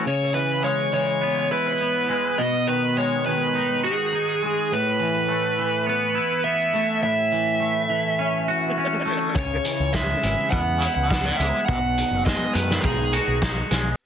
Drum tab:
HH |----------------|----------------|----------------|----------------|
SD |----------------|----------------|----------------|----------------|
BD |----------------|----------------|----------------|----------------|

HH |--x---x---x---x-|--x---x---x---x-|
SD |----o-------o---|----o--o----o-o-|
BD |o---o---o---o---|o---o---o---o---|